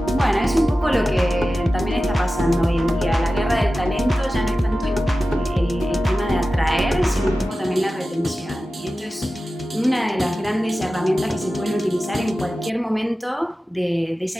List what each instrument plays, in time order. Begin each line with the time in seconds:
Already playing: analog synth pad C#3 A#3 F4
0.08 fm bass F1, tine electric piano A#3 C#4 F4 A#4, closed hi-hat, djembe tone
0.20 handpan F4, kick, clap
0.33 closed hi-hat, djembe tone
0.44 fm bass F1, tine electric piano A#3 C#4 F4 A#4, handpan F4, high conga, low conga
0.57 closed hi-hat, djembe slap
0.68 fm bass C2, handpan F4, kick, djembe tone, high conga
0.82 tine electric piano A#3 C#4 F4 A#4
0.93 fm bass F1, handpan D#4, djembe tone
1.06 cross-stick, closed hi-hat, high conga
1.17 handpan C#4, kick, clap, djembe tone
1.30 fm bass F1, tine electric piano A#3 C#4 F4 A#4, closed hi-hat
1.41 handpan F4, cross-stick, high conga, low conga
1.54 closed hi-hat, djembe tone
1.66 fm bass F1, handpan A#3, tine electric piano A#3 C#4 F4 A#4, kick
1.79 closed hi-hat, high conga, djembe tone
1.91 handpan D#4
2.03 fm bass F1, tine electric piano A#3 C#4 F4 A#4, closed hi-hat, djembe tone
2.15 handpan F4, kick, clap
2.28 closed hi-hat
2.39 fm bass F1, tine electric piano A#3 C#4 F4 A#4, handpan F4, djembe tone, high conga, low conga
2.52 closed hi-hat, djembe slap
2.63 fm bass C2, handpan F4, kick, djembe tone, low conga
2.77 tine electric piano A#3 C#4 F4 A#4, clap
2.88 fm bass F1, handpan D#4, djembe slap, djembe tone
3.01 cross-stick, closed hi-hat, high conga
3.12 handpan C#4, kick, clap
3.25 fm bass F1, tine electric piano A#3 C#4 F4 A#4, closed hi-hat, djembe tone
3.37 handpan F4, cross-stick, high conga
3.50 closed hi-hat, djembe tone, low conga
3.61 fm bass F1, handpan A#3, tine electric piano A#3 C#4 F4 A#4, kick
3.74 clap, closed hi-hat, djembe tone, high conga
3.85 handpan D#4
3.98 fm bass F1, tine electric piano A#3 C#4 F4 A#4, closed hi-hat
4.10 handpan F4, kick, clap, djembe tone
4.23 closed hi-hat
4.34 fm bass F1, tine electric piano A#3 C#4 F4 A#4, handpan F4, djembe tone, high conga, low conga
4.47 closed hi-hat, djembe slap
4.59 fm bass C2, handpan F4, kick, djembe tone, high conga
4.72 tine electric piano A#3 C#4 F4 A#4
4.83 fm bass F1, handpan D#4
4.96 cross-stick, closed hi-hat, djembe tone, high conga
5.08 handpan C#4, kick, clap
5.20 fm bass F1, tine electric piano A#3 C#4 F4 A#4, closed hi-hat, djembe tone
5.31 handpan F4, cross-stick, high conga, low conga
5.45 closed hi-hat, djembe tone
5.56 fm bass F1, handpan A#3, tine electric piano A#3 C#4 F4 A#4, kick
5.69 closed hi-hat, high conga
5.80 handpan D#4, djembe tone
5.94 fm bass F1, tine electric piano A#3 C#4 F4 A#4, closed hi-hat
6.05 handpan F4, kick, clap, djembe tone
6.18 closed hi-hat
6.29 fm bass F1, tine electric piano A#3 C#4 F4 A#4, handpan F4, djembe tone, high conga, low conga
6.42 closed hi-hat, djembe slap
6.54 fm bass C2, handpan F4, kick, low conga
6.67 tine electric piano A#3 C#4 F4 A#4, clap, closed hi-hat, djembe tone
6.78 fm bass D#1, handpan C#4, djembe slap
6.91 handpan F3, cross-stick, closed hi-hat, djembe tone, high conga
7.03 handpan G#3, kick, clap
7.16 fm bass F1, tine electric piano A#3 C#4 F4 A#4, closed hi-hat, djembe tone, low conga
7.27 handpan G#3, cross-stick, high conga
7.40 closed hi-hat, low conga
7.51 analog synth pad D#3 G#3 F4, tine electric piano C4 D#4 F4 G#4, tambourine
7.64 closed hi-hat, tambourine, high conga
7.76 tambourine
7.89 closed hi-hat, tambourine
8.00 tambourine
8.13 closed hi-hat
8.25 tambourine, high conga, low conga
8.38 closed hi-hat, tambourine
8.49 tambourine, high conga
8.73 tambourine
8.87 closed hi-hat, tambourine, high conga
8.98 tambourine
9.11 closed hi-hat
9.22 tambourine, high conga, low conga
9.35 closed hi-hat, tambourine
9.47 tambourine
9.59 closed hi-hat, tambourine, high conga
9.70 tambourine
9.84 closed hi-hat, tambourine
9.95 tambourine
10.09 closed hi-hat
10.20 tambourine, high conga, low conga
10.32 closed hi-hat, tambourine
10.44 tambourine, low conga
10.69 tambourine
10.81 closed hi-hat, tambourine, high conga
10.94 tambourine
11.06 closed hi-hat
11.18 tambourine, high conga
11.30 closed hi-hat, tambourine, low conga
11.41 tine electric piano C4 D#4 F4 G#4, tambourine
11.55 closed hi-hat, tambourine, high conga
11.66 tambourine
11.79 closed hi-hat, tambourine
11.90 tambourine
12.04 closed hi-hat
12.14 tambourine, high conga, low conga
12.27 closed hi-hat, tambourine
12.39 tambourine, high conga
12.63 tambourine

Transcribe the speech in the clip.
Bueno, es un poco lo que también está pasando hoy en día. La guerra del talento ya no es tanto el, el, el tema de atraer, sino un poco también la retención. Y esto es una de las grandes herramientas que se pueden utilizar en cualquier momento de, de esa